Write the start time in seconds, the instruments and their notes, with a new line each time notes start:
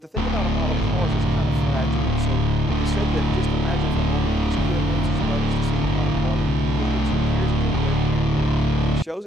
0.17 fingered electric bass D1, distorted electric guitar D2 A2 D3
0.80 fingered electric bass G1
1.11 fingered electric bass F1
1.43 fingered electric bass C2
1.74 distorted electric guitar D2 A2 D3
2.06 fingered electric bass D1, distorted electric guitar D2 A2 D3
2.68 fingered electric bass D1, distorted electric guitar D2 A2 D3
3.31 fingered electric bass D1
3.94 fingered electric bass D1
4.26 distorted electric guitar D2 A2 D3
4.57 fingered electric bass F1, distorted electric guitar D2 A2 D3
5.20 fingered electric bass D1, distorted electric guitar D2 A2 D3
5.83 fingered electric bass G1
6.14 fingered electric bass F1
6.48 fingered electric bass C2
6.79 distorted electric guitar D2 A2 D3
7.10 fingered electric bass D1, distorted electric guitar D2 A2 D3
7.73 fingered electric bass D1, distorted electric guitar D2 A2 D3
8.38 fingered electric bass D1